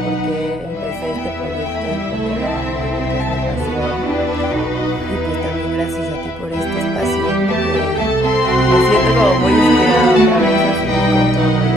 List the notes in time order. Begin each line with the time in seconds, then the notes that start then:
Already playing: B1 F#3 D#4 B4 F#5
0.67 E2 G3 E4 B4 E5
0.80 E5
0.92 G5
1.04 B5
1.16 B3 G5
1.28 E5
1.40 B4
1.53 E5
1.65 A3 G5
1.77 B5
1.88 G3 G5
1.99 E5
2.11 C2 A3 A4
2.24 C5
2.36 C4 E5
2.48 A5
2.60 E5
2.71 C5
2.83 A4
2.95 C5
3.09 E5
3.20 A5
3.31 E5
3.44 C5
3.56 D#2 B3 F#4 A4 B4
3.70 B4
3.82 D#5
3.94 F#5
4.04 E2 D4 E4 G4
4.18 B4
4.30 E5
4.43 G5
4.52 B1 D#4 F#4 A4
4.67 B4
4.79 D#5
4.91 F#5
5.01 E2 D#4 E4 G4
5.15 B4
5.28 E5
5.41 G5
5.52 E4 E5
5.65 B4
5.78 G4
5.91 B4
6.02 E5
6.15 G5
6.27 E5
6.40 B4
6.52 E2 G3 E4 B4 E5 G5
6.77 B4 E5
7.01 E2 B3 G4 B4 E5 B5
7.24 G3 B4 E5 G5
7.49 E2 A3 B4 E5 A5
7.74 G3 B4 E5 G5
7.98 C2 A3 A4 E5 A5
8.22 C4 A4 E5 C6
8.46 C2 F#4 A4 E5
8.72 A4 E5
8.94 C2 E4 A4 E5
9.19 A4 E5
9.41 D#2 B3 D#4 A4 F#5 B5
9.90 F#4
10.14 A3 A5
10.38 E2 G3 E4 B4 E5 G5
10.87 B1 G3 D#4 B4 D#5 G5
11.36 F#3 D#4 B4 D#5 F#5
11.62 E4